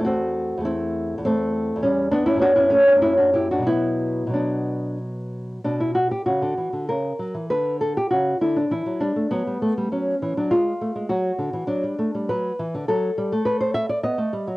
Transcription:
0.00 0.56 E2 medium
0.00 0.59 A3 medium
0.05 0.62 C4 medium
0.05 0.63 F#4 medium
0.57 1.17 E2 medium
0.57 1.21 A3 soft
0.65 1.22 C4 medium
0.65 1.23 E4 medium
1.18 1.74 E2 medium
1.25 1.80 A3 medium
1.25 1.81 C4 medium
1.76 2.34 E2 medium
1.82 2.11 G3 medium
1.82 2.11 C#4 medium
2.11 2.26 B3 medium
2.11 2.26 D4 loud
2.26 2.41 C#4 medium
2.26 2.41 E4 medium
2.34 2.94 F#2 medium
2.34 2.96 F#3 medium
2.39 2.72 B3 medium
2.39 2.56 D4 medium
2.39 2.55 F#4 loud
2.56 2.69 C#4 medium
2.56 2.71 E4 medium
2.70 2.86 A3 medium
2.70 2.86 C#4 loud
2.88 3.00 B3 medium
2.88 3.03 D4 medium
2.95 3.62 F#2 medium
2.95 3.61 F#3 medium
3.00 3.64 A#3 soft
3.00 3.18 C#4 medium
3.00 3.17 E4 loud
3.17 3.34 D4 medium
3.17 3.33 F#4 medium
3.33 3.50 E4 medium
3.33 3.50 G4 medium
3.51 3.66 D4 medium
3.51 3.67 F#4 medium
3.59 4.25 B2 medium
3.59 4.28 F#3 soft
3.67 4.30 B3 medium
3.67 4.31 E4 medium
4.27 5.58 B2 medium
4.27 5.59 F#3 soft
4.33 4.97 B3 soft
4.33 4.97 D4 medium
5.64 6.10 B2 medium
5.64 5.80 D4 medium
5.80 5.94 E4 medium
5.95 6.11 F#4 medium
6.11 6.25 G4 medium
6.26 6.41 C#3 soft
6.26 6.86 F#4 medium
6.42 6.57 D3 soft
6.58 6.72 E3 medium
6.73 6.88 D3 soft
6.89 7.11 C#3 soft
6.89 7.48 A#4 medium
7.19 7.34 F#3 soft
7.34 7.49 E3 soft
7.50 7.95 D3 medium
7.50 7.80 B4 medium
7.81 7.96 A4 medium
7.97 8.10 G4 medium
8.11 8.33 C#3 medium
8.11 8.40 F#4 medium
8.41 8.64 D3 medium
8.41 8.57 E4 medium
8.56 8.72 D4 medium
8.71 8.86 E3 medium
8.71 9.00 E4 medium
8.86 9.01 F#3 soft
9.01 9.16 G3 medium
9.01 9.30 D4 medium
9.16 9.31 A3 medium
9.31 9.46 F#3 medium
9.31 9.89 B3 medium
9.47 9.62 G3 medium
9.62 9.76 A3 medium
9.77 9.92 G3 medium
9.92 10.14 F#3 soft
9.92 10.35 C#4 medium
10.22 10.36 E3 medium
10.37 10.51 F#3 medium
10.37 10.52 D4 medium
10.51 10.72 G#3 medium
10.51 11.07 F4 medium
10.81 10.95 A3 medium
10.96 11.09 G#3 medium
11.09 11.31 F#3 medium
11.09 11.66 F#4 medium
11.38 11.52 D3 medium
11.53 11.67 E3 medium
11.67 11.82 F#3 medium
11.67 12.27 D4 medium
11.83 11.98 G3 medium
11.99 12.14 A3 medium
12.14 12.29 G3 medium
12.29 12.51 F#3 medium
12.29 12.86 B4 medium
12.59 12.73 E3 medium
12.74 12.88 D3 medium
12.88 13.10 F#3 medium
12.88 13.44 A4 medium
13.18 13.31 G3 medium
13.32 13.84 A3 medium
13.45 13.60 B4 medium
13.60 13.74 C5 medium
13.74 13.89 E5 loud
13.89 14.03 D5 medium
14.04 14.17 B3 medium
14.04 14.56 D#5 medium
14.18 14.32 A3 medium
14.33 14.47 G3 medium
14.48 14.56 F#3 medium

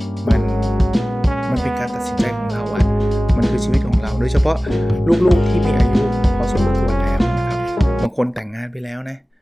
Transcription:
0.00 0.28 G2 medium
0.00 0.26 A#3 medium
0.00 0.28 C#4 medium
0.00 0.29 E4 medium
0.00 0.30 G4 medium
0.00 closed hi-hat medium
0.17 closed hi-hat medium
0.27 0.90 G#1 loud
0.27 2.75 G#3 medium
0.27 2.76 C#4 medium
0.27 kick loud
0.27 closed hi-hat medium
0.33 0.97 F#3 medium
0.33 2.78 F#4 medium
0.33 2.79 A#4 medium
0.48 closed hi-hat soft
0.62 closed hi-hat medium
0.80 kick medium
0.80 closed hi-hat medium
0.93 1.53 A#1 medium
0.93 1.26 B3 medium
0.93 snare loud
0.93 closed hi-hat medium
1.24 1.59 C#4 loud
1.24 kick medium
1.24 closed hi-hat medium
1.43 closed hi-hat soft
1.56 2.15 D#2 medium
1.56 1.88 B3 loud
1.56 closed hi-hat medium
1.87 2.22 B3 medium
1.87 closed hi-hat medium
2.06 closed hi-hat medium
2.17 2.78 A1 medium
2.17 2.54 A#3 loud
2.17 snare medium
2.17 closed hi-hat medium
2.50 4.70 G#3 medium
2.50 closed hi-hat medium
2.66 closed hi-hat soft
2.77 3.40 G#1 loud
2.77 4.63 G#3 medium
2.77 4.64 C#4 medium
2.77 kick loud
2.77 closed hi-hat medium
2.82 4.65 F#4 medium
2.82 4.67 G#4 medium
2.99 snare soft
3.11 closed hi-hat medium
3.29 kick medium
3.29 closed hi-hat medium
3.42 4.02 A#1 medium
3.42 snare loud
3.42 closed hi-hat medium
3.74 kick medium
3.74 closed hi-hat medium
3.92 kick medium
3.92 closed hi-hat soft
4.06 4.65 B1 medium
4.06 closed hi-hat medium
4.37 kick medium
4.37 closed hi-hat medium
4.56 closed hi-hat medium
4.66 5.28 A1 medium
4.66 5.26 G#3 medium
4.66 5.29 C#4 medium
4.66 5.31 F#4 medium
4.66 5.32 A#4 medium
4.66 snare medium
4.90 mid tom medium
5.12 snare loud
5.27 5.90 G#1 loud
5.27 6.51 G#3 medium
5.27 6.53 C#4 medium
5.27 kick loud
5.32 6.54 F#4 medium
5.32 6.55 A#4 medium
5.32 crash medium
5.50 closed hi-hat medium
5.62 6.60 B3 medium
5.62 closed hi-hat medium
5.80 kick medium
5.80 closed hi-hat medium
5.93 6.23 A#1 loud
5.93 snare loud
6.12 closed hi-hat medium
6.24 6.54 F#1 medium
6.24 kick medium
6.24 closed hi-hat medium
6.43 closed hi-hat soft
6.52 7.15 F1 loud
6.52 7.76 G3 medium
6.52 7.78 C5 medium
6.57 6.90 C4 loud
6.57 7.79 F4 medium
6.57 6.65 G#4 medium
6.57 closed hi-hat medium
6.66 7.84 A4 medium
6.75 closed hi-hat medium
6.88 7.19 C#4 medium
6.88 closed hi-hat medium
7.07 closed hi-hat medium
7.18 7.65 B1 medium
7.18 7.84 F4 loud
7.18 snare medium
7.37 closed hi-hat soft
7.50 closed hi-hat medium
7.67 muted upright bass stroke soft
7.67 closed hi-hat medium
7.77 8.06 A#1 loud
7.77 8.06 G#3 medium
7.77 8.06 C#4 medium
7.77 kick loud
7.77 closed hi-hat medium
7.82 8.06 C#4 loud
7.82 8.06 F#4 medium
7.82 8.06 A#4 medium
7.99 snare soft
7.99 closed hi-hat medium

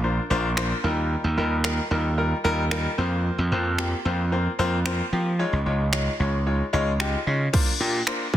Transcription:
0.00 0.18 A#1 loud
0.00 0.21 A#3 medium
0.00 0.21 D4 medium
0.00 0.21 F4 medium
0.04 0.21 C5 medium
0.30 0.72 A#1 medium
0.30 0.48 A#3 loud
0.30 0.48 D4 loud
0.30 0.48 F4 loud
0.30 0.48 C5 loud
0.57 0.74 A#3 loud
0.57 0.74 D4 loud
0.57 0.75 F4 medium
0.57 0.75 C5 loud
0.57 finger snap loud
0.83 1.15 D#2 medium
0.83 1.27 G3 medium
0.83 1.27 D#4 medium
0.83 1.27 F4 medium
0.83 1.27 A#4 medium
1.24 1.34 D#2 medium
1.37 1.79 D#2 medium
1.37 1.55 G3 medium
1.37 1.55 D#4 medium
1.37 1.55 F4 medium
1.37 1.55 A#4 medium
1.64 1.81 G3 medium
1.64 1.82 D#4 medium
1.64 1.82 F4 medium
1.64 1.82 A#4 medium
1.64 finger snap loud
1.91 2.32 D#2 loud
1.91 2.08 G3 medium
1.91 2.08 D#4 medium
1.91 2.08 F4 medium
1.91 2.08 A#4 medium
2.17 2.35 G3 medium
2.17 2.35 D#4 medium
2.17 2.35 F4 medium
2.17 2.35 A#4 medium
2.44 2.86 D#2 medium
2.44 2.62 G3 loud
2.44 2.62 D#4 loud
2.44 2.62 F4 loud
2.44 2.62 A#4 loud
2.71 2.89 G3 loud
2.71 2.89 D#4 loud
2.71 2.89 F4 loud
2.71 2.89 A#4 loud
2.71 finger snap loud
2.98 3.29 F2 medium
2.98 3.41 A#3 medium
2.98 3.41 C4 medium
2.98 3.41 F4 medium
2.98 3.41 C5 loud
3.38 3.49 F2 medium
3.51 3.93 F2 medium
3.51 3.69 A#3 medium
3.51 3.69 C4 medium
3.51 3.69 F4 medium
3.51 3.69 C5 medium
3.78 3.96 A#3 medium
3.78 3.96 C4 medium
3.78 3.96 F4 medium
3.78 3.96 G4 loud
3.78 finger snap loud
4.05 4.47 F2 loud
4.05 4.23 A#3 medium
4.05 4.23 C4 medium
4.05 4.23 F4 medium
4.05 4.23 C5 medium
4.32 4.49 A#3 medium
4.32 4.49 C4 medium
4.32 4.50 F4 medium
4.32 4.50 C5 medium
4.59 5.00 F2 medium
4.59 4.76 A#3 loud
4.59 4.76 C4 loud
4.59 4.76 F4 loud
4.59 4.76 C5 loud
4.86 5.03 A#3 loud
4.86 5.03 C4 loud
4.86 5.03 F4 loud
4.86 5.03 C5 loud
4.86 finger snap loud
5.12 5.44 F3 medium
5.12 5.30 A#3 medium
5.12 5.30 C4 medium
5.12 5.30 F4 medium
5.12 5.30 G4 medium
5.39 5.57 G#3 loud
5.39 5.57 D#4 medium
5.39 5.57 F4 medium
5.39 5.57 C#5 loud
5.53 5.63 C#2 medium
5.66 6.07 C#2 medium
5.66 5.83 G#3 medium
5.66 5.83 D#4 medium
5.66 5.83 F4 medium
5.66 5.84 C#5 medium
5.92 6.10 G#3 medium
5.92 6.10 D#4 medium
5.92 6.10 F4 medium
5.92 6.10 C#5 medium
5.92 finger snap loud
6.19 6.61 C#2 medium
6.19 6.37 G#3 medium
6.19 6.37 D#4 medium
6.19 6.37 F4 medium
6.19 6.37 C#5 medium
6.46 6.64 G#3 medium
6.46 6.64 D#4 medium
6.46 6.64 F4 medium
6.46 6.64 C#5 medium
6.73 7.15 C#2 medium
6.73 6.90 G#3 loud
6.73 6.91 D#4 loud
6.73 6.91 F4 loud
6.73 6.91 C#5 loud
7.00 7.17 G#3 loud
7.00 7.17 D#4 medium
7.00 7.17 F4 loud
7.00 7.17 G4 loud
7.00 finger snap loud
7.26 7.47 C#3 medium
7.26 7.44 G#3 medium
7.26 7.44 D#4 medium
7.26 7.44 F4 medium
7.26 7.44 C#5 medium
7.53 7.71 A#3 loud
7.53 7.71 D4 loud
7.53 7.71 F4 medium
7.53 7.71 C5 loud
7.53 kick loud
7.53 crash medium
7.80 8.01 A#2 medium
7.80 7.98 A#3 medium
7.80 7.98 D4 medium
7.80 7.98 F4 medium
7.80 7.98 G4 medium
8.07 8.24 A#3 medium
8.07 8.24 D4 medium
8.07 8.25 F4 medium
8.07 8.25 C5 medium
8.07 finger snap loud

